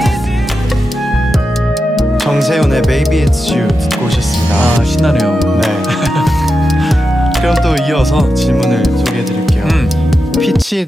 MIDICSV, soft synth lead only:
0, 0, Header, 1, 2, 480
1, 0, Start_track
1, 0, Key_signature, -6, "minor"
1, 0, Tempo, 857143
1, 751, Time_signature, 4, 2, 24, 8
1, 5948, End_track
2, 0, Start_track
2, 0, Title_t, "Soft synth lead"
2, 0, Program_c, 0, 80
2, 0, Note_on_c, 0, 80, 96
2, 274, Note_off_c, 0, 80, 0
2, 518, Note_on_c, 0, 80, 114
2, 756, Note_on_c, 0, 75, 121
2, 765, Note_off_c, 0, 80, 0
2, 2194, Note_off_c, 0, 75, 0
2, 2675, Note_on_c, 0, 75, 108
2, 3393, Note_on_c, 0, 82, 113
2, 3401, Note_off_c, 0, 75, 0
2, 3598, Note_off_c, 0, 82, 0
2, 3598, Note_on_c, 0, 82, 83
2, 3636, Note_on_c, 0, 80, 111
2, 3644, Note_off_c, 0, 82, 0
2, 3874, Note_on_c, 0, 78, 105
2, 3883, Note_off_c, 0, 80, 0
2, 4113, Note_off_c, 0, 78, 0
2, 4117, Note_on_c, 0, 77, 106
2, 4356, Note_on_c, 0, 75, 94
2, 4365, Note_off_c, 0, 77, 0
2, 4598, Note_on_c, 0, 73, 90
2, 4607, Note_off_c, 0, 75, 0
2, 5075, Note_off_c, 0, 73, 0
2, 5948, End_track
0, 0, End_of_file